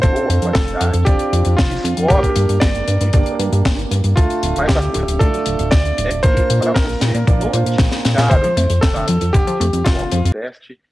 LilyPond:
<<
  \new Staff \with { instrumentName = "Electric grand piano" } { \time 4/4 \key f \major \tempo 4 = 116 c''4 a'4 g'4 f'4 | g'4 d''4. r4. | f'4 g'4 a'4 d''4 | c''4 bes'4 r2 |
c''4 a'4 g'4 f'4 | }
  \new Staff \with { instrumentName = "Grand piano" } { \time 4/4 \key f \major <c' d' f' a'>2 <c' d' f' d''>2 | <bes d' g' bes'>2 <bes d' g' d''>2 | <a d' f' a'>2 <a d' f' d''>2 | <bes d' f' bes'>2 <bes d' f' d''>8 <bes d' f' c''>4. |
r1 | }
  \new Staff \with { instrumentName = "Synth arpeggio sound" } { \clef bass \time 4/4 \key f \major r1 | r1 | r1 | r1 |
d16 f16 a16 r16 c'16 d16 f16 r16 d16 f16 a16 r16 c'16 d16 f16 r16 | }
  \new Staff \with { instrumentName = "Analog synth bass" } { \clef bass \time 4/4 \key f \major f,,16 r16 f,16 f,16 f,,8 f,16 f,16 f,,16 r16 f,16 f,16 f,,8 f,16 f,16 | g,,16 r16 g,16 g,16 g,,8 g,16 g,16 g,,16 r16 g,16 g,16 g,,8 g,16 g,16 | d,16 r16 d,,16 d,,16 d,8 d,,16 d,,16 d,16 r16 d,,16 d,,16 d,8 d,,16 d,,16 | bes,,16 r16 bes,16 bes,16 bes,,8 bes,16 bes,16 bes,,8 bes,16 bes,16 bes,,16 r16 bes,16 bes,16 |
f,,16 r16 f,16 f,16 f,,8 f,16 f,16 f,,16 r16 f,16 f,16 f,,8 f,16 f,16 | }
  \new DrumStaff \with { instrumentName = "Drums" } \drummode { \time 4/4 <hh bd>16 hh16 hh16 hh16 <hh bd sn>16 hh16 hh16 hh16 <hh bd>16 hh16 hh16 hh16 <hh bd sn>16 hh16 hh16 hh16 | <hh bd>16 <hh bd>16 hh16 hh16 <hh bd sn>16 hh16 hh16 hh16 <hh bd>16 hh16 hh16 hh16 <hh bd sn>16 hh16 hh16 hh16 | <hh bd>16 hh16 hh16 hh16 <hh bd sn>16 hh16 hh16 hh16 <hh bd>16 hh16 hh16 hh16 <hh bd sn>16 hh16 hh16 hh16 | <hh bd>16 <hh bd>16 hh16 hh16 <hh bd sn>16 hh16 <hh sn>16 hh16 <hh bd>16 hh16 hh16 hh16 <hh bd sn>16 <hh sn>16 <hh sn>16 <hh sn>16 |
<hh bd>16 hh16 hh16 hh16 <hh bd sn>16 hh16 hh16 hh16 <hh bd>16 hh16 hh16 hh16 <hh bd sn>16 hh16 hh16 hh16 | }
>>